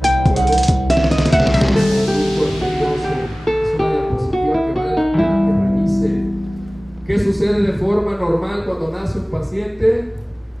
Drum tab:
HH |x-----------x-----x-----x--x--x--x--x-----------x-----------x---x---x---x-----------o-----------|------------------------------------------------------------------------------------------------|------------------------------------------------------------------------------------------------|------------------------------------------------------------------------------------------------|
SD |------------------------------------------------o---o---o---o---o---o---o---o---o---o---o---o---|------------------------------------------------------------------------------------------------|------------------------------------------------------------------------------------------------|------------------------------------------------------------------------------------------------|
BD |------------o-----------------------o-----------------------------------o-----------------------|------------------------------------------------------------------------------------------------|------------------------------------------------------------------------------------------------|------------------------------------------------------------------------------------------------|

HH |------------------------------------------------------------------------------------------------|
SD |------------------------------------------------------------------------------------------------|
BD |------------------------------------------------------------------------------------------------|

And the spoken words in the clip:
¿de acuerdo? Con el conducto arterioso. Es una diapositiva que vale la pena que revise. ¿Qué sucede de forma normal cuando nace un paciente?